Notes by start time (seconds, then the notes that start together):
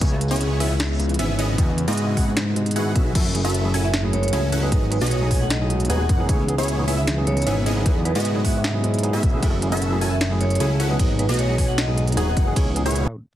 0.01 C#2 C#3 B3 C#4 E4 G#4 C#5, kick, closed hi-hat
0.21 closed hi-hat
0.31 B3 C#4 E4 G#4 C#5, closed hi-hat
0.36 closed hi-hat
0.41 closed hi-hat
0.60 B3 C#4 E4 G#4 E5, open hi-hat
0.80 snare, closed hi-hat
0.99 C#2, closed hi-hat
1.09 closed hi-hat
1.14 closed hi-hat
1.19 G#1 B3 C#4 E4 G#4 E5, closed hi-hat
1.39 B3 C#4 E4 G#4 D#5, closed hi-hat
1.58 E2 D#3 G#3 B3 E4 F#4 G#4 D#5, kick, closed hi-hat
1.78 closed hi-hat
1.88 G#2 B3 E4 F#4 G#4 D#5, closed hi-hat
1.93 closed hi-hat
1.97 closed hi-hat
2.17 B3 E4 F#4 G#4 F#5, kick, open hi-hat
2.37 snare, closed hi-hat
2.56 G#2, closed hi-hat
2.66 closed hi-hat
2.71 closed hi-hat
2.76 B3 E4 F#4 G#4 F#5, closed hi-hat
2.96 B1 B3 E4 F#4 G#4 E5, kick, closed hi-hat
3.15 F#1 E3 A3 C#4 E4 F#4 A4 E5, kick, closed hi-hat, crash
3.34 F#3 A3 C#4 E4 G#4, closed hi-hat
3.44 C#4 E4 F#4 A4 E5, closed hi-hat
3.50 closed hi-hat
3.54 closed hi-hat
3.63 F#3 A3 C#4 E4 G#4
3.74 C#4 E4 F#4 A4 G#5, open hi-hat
3.84 E5
3.94 snare, closed hi-hat
4.02 F#3 A3 C#4 E4 G#4
4.13 F#1 C#5, closed hi-hat
4.23 C#5, closed hi-hat
4.28 F#3, closed hi-hat
4.32 C#2 A3 C#4 E4 F#4 G#4 A4 G#5, closed hi-hat
4.52 C#4 E4 F#4 A4 F#5, closed hi-hat
4.61 F#3 G#3 B3 D#4 G#4 B4
4.72 G#1 B2 G#3 B3 D#4 F#4 G#4 D#5, kick, closed hi-hat
4.91 F#3 G#3 B3 D#4 G#4 B4, closed hi-hat
5.01 B1 B3 D#4 F#4 G#4 B4 D#5, closed hi-hat
5.06 closed hi-hat
5.11 C#5, closed hi-hat
5.20 F#3 G#3 B3 D#4 G#4
5.31 B3 D#4 F#4 G#4 G#5, kick, open hi-hat
5.41 F#5
5.50 D#5, snare, closed hi-hat
5.59 F#3 G#3 B3 D#4 G#4 D#5
5.70 closed hi-hat
5.80 closed hi-hat
5.85 F#3, closed hi-hat
5.89 D#1 G#3 B3 D#4 F#4 G#4 F#5 G#5, closed hi-hat
6.09 F#1 B3 D#4 F#4 G#4 F#5, kick, closed hi-hat
6.18 E3 B3 C#4 D#4 G#4
6.29 C#2 C#3 B3 C#4 E4 G#4 C#5, kick, closed hi-hat
6.48 E3 B3 C#4 D#4 G#4, closed hi-hat
6.58 B3 C#4 E4 G#4 C#5, closed hi-hat
6.63 closed hi-hat
6.68 closed hi-hat
6.77 E3 B3 C#4 D#4 G#4
6.88 B3 C#4 E4 G#4 E5, open hi-hat
6.98 E5
7.07 snare, closed hi-hat
7.16 E3 B3 C#4 D#4 G#4
7.27 C#2 C#5, closed hi-hat
7.37 C#5, closed hi-hat
7.42 E3, closed hi-hat
7.46 G#1 B3 C#4 D#4 E4 G#4 E5, closed hi-hat
7.66 B3 C#4 E4 G#4 D#5, closed hi-hat
7.75 F#3 B3 D#4 E4 G#4 B4
7.86 E2 D#3 G#3 B3 E4 F#4 G#4 D#5, kick, closed hi-hat
8.04 F#3 B3 D#4 E4 G#4 B4, closed hi-hat
8.15 G#2 B3 E4 F#4 G#4 B4 D#5, closed hi-hat
8.20 closed hi-hat
8.25 closed hi-hat
8.34 F#3 B3 D#4 E4 G#4
8.45 B3 E4 F#4 G#4 E5 F#5, kick, open hi-hat
8.64 snare, closed hi-hat
8.73 F#3 B3 D#4 E4 G#4
8.84 G#2, closed hi-hat
8.94 closed hi-hat
8.99 F#3, closed hi-hat
9.03 B3 D#4 E4 G#4, closed hi-hat
9.13 B3 E4 F#4 G#4 E5
9.23 B1, kick, closed hi-hat
9.32 F#3 A3 C#4 E4 G#4
9.42 F#1 E3 A3 C#4 E4 F#4 A4 E5, kick, closed hi-hat, ride
9.61 F#3 A3 C#4 E4 G#4, closed hi-hat
9.72 C#4 E4 F#4 A4 E5, closed hi-hat
9.77 closed hi-hat
9.82 closed hi-hat
9.91 F#3 A3 C#4 E4 G#4
10.01 C#4 E4 F#4 A4 G#5, open hi-hat
10.11 E5
10.21 snare, closed hi-hat, ride
10.30 F#3 A3 C#4 E4 G#4
10.41 F#1 C#5, closed hi-hat
10.50 C#5, closed hi-hat
10.55 F#3, closed hi-hat
10.60 C#2 A3 C#4 E4 F#4 G#4 A4 G#5, closed hi-hat
10.80 C#4 E4 F#4 A4 F#5, closed hi-hat
10.89 F#3 G#3 B3 D#4 G#4 B4
10.99 G#1 B2 G#3 B3 D#4 F#4 G#4 D#5, kick, closed hi-hat, ride
11.18 F#3 G#3 B3 D#4 G#4 B4, closed hi-hat
11.29 B1 B3 D#4 F#4 G#4 B4 D#5, closed hi-hat
11.34 closed hi-hat
11.39 C#5, closed hi-hat
11.47 F#3 G#3 B3 D#4 G#4
11.58 B3 D#4 F#4 G#4 G#5, kick, open hi-hat
11.68 F#5
11.78 D#5, snare, closed hi-hat, ride
11.87 F#3 G#3 B3 D#4 G#4 D#5
11.98 closed hi-hat
12.07 closed hi-hat
12.12 F#3, closed hi-hat
12.16 D#1 G#3 B3 D#4 F#4 G#4 F#5 G#5, closed hi-hat
12.37 F#1 B3 D#4 F#4 G#4 F#5, kick, closed hi-hat
12.45 E3 B3 C#4 D#4 G#4
12.56 C#2 C#3 B3 C#4 E4 G#4 C#5, kick, closed hi-hat, ride
12.75 E3 B3 C#4 D#4 G#4, closed hi-hat
12.86 B3 C#4 E4 G#4 C#5, closed hi-hat
12.91 closed hi-hat
12.96 closed hi-hat
13.04 E3